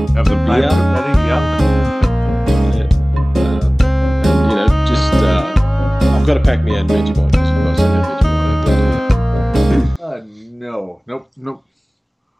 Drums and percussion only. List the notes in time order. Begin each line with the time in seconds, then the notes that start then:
0.07 closed hi-hat
0.25 kick, cross-stick, closed hi-hat
0.70 cross-stick, closed hi-hat, tambourine
0.95 closed hi-hat, high woodblock
1.14 kick, closed hi-hat
1.58 closed hi-hat, tambourine
1.85 closed hi-hat
2.03 kick, cross-stick, closed hi-hat, high woodblock
2.46 open hi-hat, tambourine
2.73 closed hi-hat
2.91 kick, closed hi-hat
3.16 high woodblock
3.35 closed hi-hat, tambourine
3.61 closed hi-hat
3.79 kick, cross-stick, closed hi-hat
4.24 closed hi-hat, tambourine
4.49 closed hi-hat, high woodblock
4.68 kick, closed hi-hat
5.12 closed hi-hat, tambourine
5.38 closed hi-hat
5.56 kick, cross-stick, closed hi-hat, high woodblock
6.00 cross-stick, open hi-hat, tambourine
6.27 closed hi-hat
6.45 kick, closed hi-hat
6.70 high woodblock
6.88 closed hi-hat, tambourine
7.15 closed hi-hat
7.33 kick, cross-stick, closed hi-hat
7.77 closed hi-hat, tambourine
8.03 closed hi-hat, high woodblock
8.21 kick, closed hi-hat
8.66 closed hi-hat, tambourine
8.92 closed hi-hat
9.10 kick, cross-stick, closed hi-hat, high woodblock
9.54 cross-stick, open hi-hat, tambourine
9.80 closed hi-hat